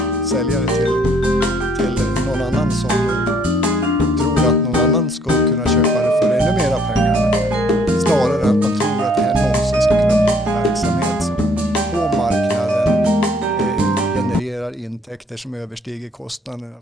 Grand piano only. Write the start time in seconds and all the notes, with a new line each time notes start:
Already playing: G3 G4 G5
0.31 A#3 A#4 A#5
0.68 G3 G4 G5
0.87 C4 C5 C6
1.23 C4 C5 C6
1.60 G4 G5 G6
1.96 C4 C5 C6
2.34 G4 G5 G6
2.53 F4 F5 F6
2.89 G#3 G#4 G#5
3.26 D4 D5 D6
3.64 G#3 G#4 G#5
3.82 F4 F5 F6
4.19 A#3 A#4 A#5
4.37 A#4 D#5 G5
4.74 A#4 D#5 G5
5.29 A#4 D#5 G5
5.66 A#4 D#5 G5
5.85 G3 G4 G5
6.03 D3 D#5 D6
6.40 G4 G5 G6
6.77 D4 D5 D6
6.96 G3 G4 G5
7.14 D4 D5 D6
7.51 G#3 G#4 G#5
7.87 F4 F5 F6
8.06 G#3 G#4 G#5
8.24 D4 D5 D6
8.61 D#4 D#5 D#6
8.81 G#3 G#4 G#5
8.99 D#4 D#5 D#6
9.35 G#4 G#5 G#6
9.73 D#4 D#5 D#6
9.91 G#3 G#4 G#5
10.10 D4 D5 D6
10.46 G#3 G#4 G#5
10.83 F4 F5 F6
11.02 G#3 G#4 G#5
11.20 D4 D5 D6
11.56 D4 D5 D6
11.75 G3 G4 G5
11.94 D4 D5 D6
12.31 G4 G5 G6
12.68 D4 D5 D6
12.87 G3 G4 G5
13.06 A#3 A#4 A#5
13.42 G3 G4 G5
13.79 C4 C5 C6
13.97 G3 G4 G5
14.16 A#3 A#4 A#5